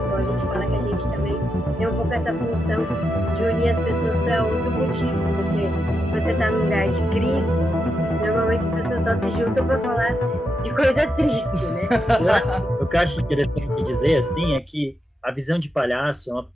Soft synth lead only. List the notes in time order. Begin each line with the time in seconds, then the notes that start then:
Already playing: D5
2.78 D5
3.03 E5
3.77 B4
4.76 A4
5.01 G4
6.24 C5
6.49 B4
6.98 A4
7.48 B4
7.61 C5
7.73 E5
9.72 A4
9.96 B4
10.46 D5
10.96 E5
11.46 D5
11.95 A4
12.20 B4
13.69 A4
13.87 C5
13.94 B4
14.43 D5